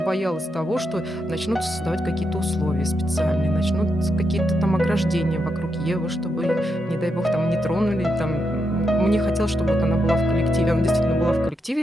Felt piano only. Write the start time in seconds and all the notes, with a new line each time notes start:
Already playing: D#5
0.77 E5
1.55 F#5
3.17 D#5
4.38 C#5
4.79 B4
6.43 C#5
6.49 B4
6.57 C#5
7.25 D#5
8.05 E5
8.88 D#5
9.68 C#5
10.09 E5
10.88 D#5
11.28 C#5